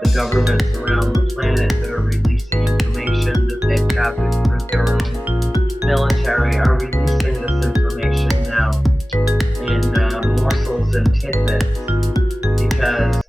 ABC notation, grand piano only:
X:1
M:4/4
L:1/16
Q:1/4=109
K:G#dor
V:1 name="Grand piano"
z2 [B,DFG] z2 [B,DFB]2 z3 [B,DFA]4 z2 | z2 [B,DFG] z2 [B,DFG]2 z3 [B,DFG]4 [A,CEG]2- | [A,CEG] z [A,CEG] z2 [A,CEG]2 z3 [A,CEG]4 [B,CEG]2- | [B,CEG] z [B,CEG] z2 [B,CEG]2 z3 [B,CEG]4 z2 |
z2 [B,DFG] z2 [B,DFG]2 z3 [B,DFG]4 z2 | z2 [B,DFG] z2 [B,DFG]2 z3 [B,DFG]4 [A,CEG]2 |]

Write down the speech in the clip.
the governments around the planet that are releasing information that they've gathered through their own military, are releasing this information now in uh, morsels and tidbits because